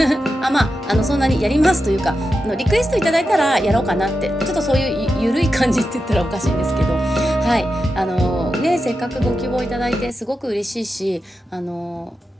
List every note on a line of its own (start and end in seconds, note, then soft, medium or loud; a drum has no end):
0.00 0.89 G3 medium
0.00 0.64 C4 medium
0.00 0.90 F4 medium
0.00 0.91 A4 medium
0.00 0.93 A#4 medium
0.00 0.97 D#5 soft
0.26 cross-stick loud
0.26 closed hi-hat medium
0.60 1.30 A#3 medium
0.60 kick medium
0.60 closed hi-hat medium
0.83 closed hi-hat soft
0.92 1.94 C2 medium
0.92 3.65 C3 medium
0.92 3.67 A#3 medium
0.92 kick medium
0.92 closed hi-hat medium
0.98 3.68 D#4 medium
0.98 3.00 D5 medium
1.29 kick medium
1.29 closed hi-hat medium
1.64 cross-stick loud
1.64 closed hi-hat medium
1.98 2.29 A#1 medium
1.98 2.19 A#5 medium
1.98 closed hi-hat medium
2.21 2.33 A5 medium
2.32 2.54 G5 medium
2.32 kick medium
2.32 closed hi-hat medium
2.55 2.67 F5 medium
2.66 2.97 A#1 medium
2.66 3.00 D#5 medium
2.66 kick loud
2.66 closed hi-hat medium
3.02 3.35 D5 medium
3.02 cross-stick loud
3.02 closed hi-hat medium
3.25 3.37 G4 medium
3.25 3.36 D#5 medium
3.36 3.58 A4 medium
3.36 3.58 D#5 medium
3.36 3.58 F5 medium
3.36 closed hi-hat medium
3.59 3.70 F1 medium
3.59 3.92 G4 soft
3.59 3.91 D#5 medium
3.59 closed hi-hat soft
3.68 4.70 G1 loud
3.68 6.41 G3 medium
3.68 6.42 F4 medium
3.68 kick medium
3.68 closed hi-hat medium
3.72 5.09 D4 loud
3.72 6.44 A4 medium
3.72 6.45 A#4 medium
4.07 closed hi-hat medium
4.40 cross-stick loud
4.40 closed hi-hat medium
4.74 5.05 G1 medium
4.74 kick medium
4.74 closed hi-hat medium
5.08 5.79 C4 medium
5.08 kick medium
5.08 closed hi-hat medium
5.42 5.73 A1 loud
5.42 kick loud
5.42 closed hi-hat medium
5.78 6.49 A#3 loud
5.78 cross-stick loud
5.78 closed hi-hat medium
6.12 6.32 G1 medium
6.12 kick medium
6.12 closed hi-hat medium
6.35 closed hi-hat soft
6.43 7.46 C2 medium
6.43 8.14 C3 medium
6.43 8.15 A#3 medium
6.43 8.54 D#4 loud
6.43 kick loud
6.43 closed hi-hat medium
6.49 8.17 D#4 medium
6.49 8.18 D5 medium
6.69 closed hi-hat soft
6.81 kick medium
6.81 closed hi-hat medium
7.16 cross-stick loud
7.16 closed hi-hat medium
7.51 7.81 A#1 medium
7.51 closed hi-hat medium
7.84 kick medium
7.84 closed hi-hat medium
8.18 8.49 A#1 medium
8.18 9.22 C3 soft
8.18 9.23 A#3 soft
8.18 9.23 D#4 soft
8.18 kick medium
8.18 closed hi-hat medium
8.22 9.24 A4 medium
8.54 cross-stick loud
8.54 closed hi-hat medium
8.88 closed hi-hat medium
9.11 9.22 F1 medium
9.11 closed hi-hat soft
9.20 10.10 G1 medium
9.20 10.10 G3 medium
9.20 10.10 F4 medium
9.20 kick medium
9.20 closed hi-hat medium
9.25 10.10 A4 medium
9.25 10.10 A#4 medium
9.58 closed hi-hat medium
9.92 cross-stick loud
9.92 closed hi-hat medium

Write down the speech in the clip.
あまああのそんなにやりますというかあのリクエストいただいたらやろうかなってちょっとそういうゆるい感じって言ったらおかしいんですけどはい。あのねせっかくご希望いただいてすごく嬉しいしあの